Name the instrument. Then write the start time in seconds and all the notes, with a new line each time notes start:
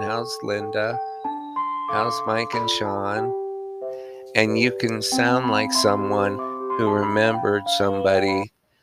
celesta
Already playing: A4 G5 C#6
0.60 A4 G5
0.93 G5
1.24 D4 A5
1.56 C6
1.88 A4 F5 D6
1.97 C6
2.02 D6
2.53 F4 A4 D5 B5
2.86 A5
3.16 G4 G5
3.81 C5 E5
4.47 G4 B4 D5
5.12 C4 G5
5.27 A5
5.32 E5
5.43 B5
5.54 F5
5.75 E5 C6
5.96 G4
6.17 C5
6.38 E5 D6
6.60 G4
6.70 C6
6.81 E5
6.87 A5
7.02 D4 B5
7.24 F5
7.34 G5
7.44 G5
7.66 F5
7.87 B4
8.08 D5
8.14 G5
8.28 F5 B5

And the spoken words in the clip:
How's Linda? How's Mike and Sean? And you can sound like someone who remembered somebody